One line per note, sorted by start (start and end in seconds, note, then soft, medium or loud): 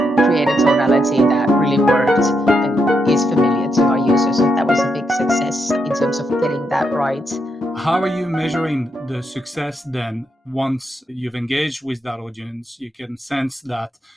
0.00 0.15 D5 medium
0.00 0.18 B5 loud
0.17 0.41 B3 medium
0.17 0.41 D4 medium
0.17 0.42 F4 medium
0.17 0.46 B4 medium
0.17 0.48 G#5 loud
0.47 0.66 C#5 medium
0.47 0.68 A#5 medium
0.57 0.75 B3 medium
0.57 0.76 D4 medium
0.57 0.76 F#4 medium
0.67 1.24 D5 medium
0.67 1.23 B5 loud
0.87 1.05 B3 medium
0.87 1.06 D4 medium
0.87 1.06 G#4 medium
1.18 1.36 B3 medium
1.18 1.36 D4 medium
1.18 1.36 F#4 loud
1.47 1.66 G#3 medium
1.47 1.66 C#4 medium
1.47 1.66 F4 loud
1.77 2.01 G#3 medium
1.77 2.02 C#4 medium
1.77 2.02 G#4 medium
1.88 2.07 B4 medium
1.88 2.08 G#5 loud
2.07 2.46 A#4 medium
2.07 2.49 F#5 loud
2.17 2.36 G#3 medium
2.17 2.36 C#4 medium
2.17 2.36 F4 medium
2.47 2.65 G#3 medium
2.47 2.66 C#4 medium
2.47 2.66 D#4 medium
2.47 2.86 G#4 medium
2.47 2.89 F5 loud
2.77 2.96 G#3 medium
2.77 2.96 C#4 medium
2.77 2.96 F4 medium
2.87 4.25 A#4 medium
2.87 4.24 F#5 medium
3.07 3.26 A#3 medium
3.07 3.26 C#4 medium
3.07 3.26 F#4 medium
3.36 3.62 A#3 medium
3.36 3.62 C#4 medium
3.36 3.62 F#4 loud
3.77 3.96 A#3 medium
3.77 3.96 C#4 medium
3.77 3.97 F4 loud
4.08 4.26 A#3 medium
4.08 4.27 C#4 medium
4.08 4.27 F#4 loud
4.38 4.57 A#3 medium
4.38 4.57 C#4 medium
4.38 4.58 F#4 medium
4.68 4.99 A#3 medium
4.68 5.00 C#4 medium
4.68 5.00 F#4 medium
4.68 4.79 F5 loud
4.78 5.07 C#5 medium
5.10 5.19 F#5 medium
5.19 5.26 A#3 medium
5.19 5.26 C#4 medium
5.19 5.26 F#4 medium
5.29 5.53 A#3 medium
5.29 5.54 C#4 medium
5.29 5.54 F#4 medium
5.29 5.71 F5 medium
5.69 5.88 A#3 medium
5.69 5.88 C#4 medium
5.69 5.88 F#4 medium
5.69 5.89 D#5 medium
5.91 6.01 C#5 medium
6.00 6.18 A#3 medium
6.00 6.18 C#4 medium
6.00 6.19 G#4 medium
6.00 6.32 B4 medium
6.30 6.60 A#3 medium
6.30 6.61 D#4 medium
6.30 6.61 F#4 medium
6.30 6.42 A#4 medium
6.42 6.73 B4 medium
6.72 6.82 C#5 medium
6.80 6.87 A#3 medium
6.80 6.87 D#4 medium
6.80 6.88 F#4 medium
6.80 6.92 D#5 medium
6.91 7.15 A#3 medium
6.91 7.16 D#4 medium
6.91 7.16 F#4 medium
6.91 7.29 C#5 medium
7.31 7.50 A#3 medium
7.31 7.50 D#4 medium
7.31 7.50 F#4 medium
7.61 7.80 A#3 medium
7.61 7.80 D#4 medium
7.61 7.81 F4 medium
7.92 8.22 B3 medium
7.92 8.23 D4 medium
7.92 8.23 F#4 medium
7.92 8.03 F#5 loud
8.03 8.31 D5 medium
8.34 8.52 F#5 medium
8.43 8.49 B3 medium
8.43 8.49 D4 medium
8.43 8.50 F#4 medium
8.53 8.77 B3 medium
8.53 8.77 D4 medium
8.53 8.78 F#4 medium
8.53 8.95 F5 medium
8.93 9.11 B3 medium
8.93 9.12 D4 medium
8.93 9.12 F4 medium
8.93 9.15 D5 medium
9.14 9.35 C#5 medium
9.23 9.41 B3 medium
9.23 9.42 D4 medium
9.23 9.42 F#4 medium
9.35 9.55 D5 medium
9.53 9.84 G#3 medium
9.53 9.84 C#4 medium
9.53 9.85 F4 medium
9.53 9.62 F5 medium
9.63 9.68 F5 medium
9.69 9.76 F5 medium
9.77 9.84 F5 soft
9.85 9.92 F5 soft
9.93 9.99 F5 soft
10.00 10.10 G#3 medium
10.00 10.07 F5 medium
10.05 10.11 C#4 medium
10.05 10.11 F4 medium
10.05 10.14 F5 soft
10.13 10.38 G#3 medium
10.13 10.39 C#4 medium
10.13 10.39 F4 medium
10.13 10.21 F5 medium
10.22 10.29 F5 soft
10.30 10.37 F5 medium
10.38 10.44 F5 soft
10.46 10.52 F5 medium
10.53 10.73 G#3 medium
10.53 10.73 C#4 medium
10.53 10.73 F4 medium
10.53 10.59 F5 soft
10.60 10.67 F5 medium
10.84 11.03 G#3 medium
10.84 11.03 C#4 medium
10.84 11.04 D#4 medium